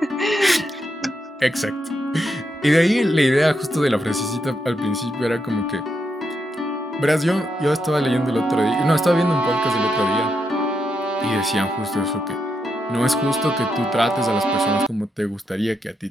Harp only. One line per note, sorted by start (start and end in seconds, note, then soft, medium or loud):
0.00 0.46 E4 medium
0.00 1.82 F#4 medium
0.10 1.60 D4 medium
0.46 0.81 E4 medium
0.82 2.26 E4 medium
1.54 1.90 C#4 medium
1.90 3.70 C#4 medium
2.26 2.98 E4 medium
2.62 3.34 F#4 medium
2.98 5.13 E4 medium
3.34 5.78 F#4 medium
3.71 4.12 C#4 medium
4.06 4.78 D4 medium
4.78 5.49 D4 medium
5.13 6.21 E4 medium
5.49 6.57 D4 medium
5.86 8.29 F#4 medium
6.21 6.92 E4 medium
6.57 8.06 D4 medium
6.93 7.28 E4 medium
7.29 8.71 E4 medium
8.00 8.35 C#4 medium
8.36 10.14 C#4 medium
8.71 9.43 E4 medium
9.07 9.78 F#4 medium
9.43 11.57 E4 medium
9.79 12.22 F#4 medium
10.14 10.56 C#4 medium
10.50 11.21 D4 medium
11.21 11.92 D4 medium
11.57 12.64 E4 medium
11.93 13.00 D4 medium
12.29 14.73 F#4 medium
12.65 13.36 E4 medium
13.00 14.50 D4 medium
13.36 13.72 E4 medium
13.72 14.87 E4 medium
14.44 14.79 C#4 medium
14.80 14.87 C#4 medium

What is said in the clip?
Exacto. Y de ahí la idea justo de la frasecita al principio era como que, verás, yo, yo estaba leyendo el otro día, no, estaba viendo un podcast del otro día y decían justo eso, que no es justo que tú trates a las personas como te gustaría que a ti